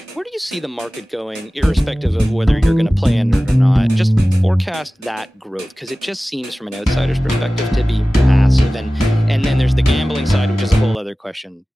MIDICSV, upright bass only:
0, 0, Header, 1, 2, 480
1, 0, Start_track
1, 0, Key_signature, -1, "major"
1, 0, Tempo, 425532
1, 79, Time_signature, 4, 2, 24, 8
1, 12353, End_track
2, 0, Start_track
2, 0, Title_t, "Upright bass"
2, 0, Program_c, 0, 32
2, 1838, Note_on_c, 0, 52, 94
2, 1989, Note_off_c, 0, 52, 0
2, 1995, Note_on_c, 0, 50, 83
2, 2307, Note_off_c, 0, 50, 0
2, 2313, Note_on_c, 0, 41, 62
2, 2468, Note_off_c, 0, 41, 0
2, 2473, Note_on_c, 0, 45, 73
2, 2786, Note_off_c, 0, 45, 0
2, 2790, Note_on_c, 0, 50, 96
2, 2946, Note_off_c, 0, 50, 0
2, 2959, Note_on_c, 0, 52, 99
2, 3269, Note_off_c, 0, 52, 0
2, 3275, Note_on_c, 0, 43, 47
2, 3428, Note_off_c, 0, 43, 0
2, 3443, Note_on_c, 0, 46, 81
2, 3744, Note_off_c, 0, 46, 0
2, 3751, Note_on_c, 0, 50, 101
2, 3905, Note_off_c, 0, 50, 0
2, 3930, Note_on_c, 0, 48, 75
2, 4227, Note_off_c, 0, 48, 0
2, 4234, Note_on_c, 0, 46, 81
2, 4394, Note_off_c, 0, 46, 0
2, 4394, Note_on_c, 0, 45, 77
2, 4699, Note_off_c, 0, 45, 0
2, 4706, Note_on_c, 0, 42, 82
2, 5154, Note_off_c, 0, 42, 0
2, 7741, Note_on_c, 0, 29, 74
2, 8209, Note_off_c, 0, 29, 0
2, 8218, Note_on_c, 0, 34, 85
2, 8689, Note_off_c, 0, 34, 0
2, 8704, Note_on_c, 0, 33, 78
2, 9172, Note_off_c, 0, 33, 0
2, 9194, Note_on_c, 0, 36, 96
2, 9658, Note_off_c, 0, 36, 0
2, 9674, Note_on_c, 0, 38, 77
2, 10139, Note_off_c, 0, 38, 0
2, 10153, Note_on_c, 0, 33, 86
2, 10619, Note_off_c, 0, 33, 0
2, 10639, Note_on_c, 0, 36, 84
2, 11102, Note_off_c, 0, 36, 0
2, 11122, Note_on_c, 0, 39, 90
2, 11585, Note_off_c, 0, 39, 0
2, 11598, Note_on_c, 0, 43, 79
2, 12064, Note_off_c, 0, 43, 0
2, 12087, Note_on_c, 0, 45, 89
2, 12353, Note_off_c, 0, 45, 0
2, 12353, End_track
0, 0, End_of_file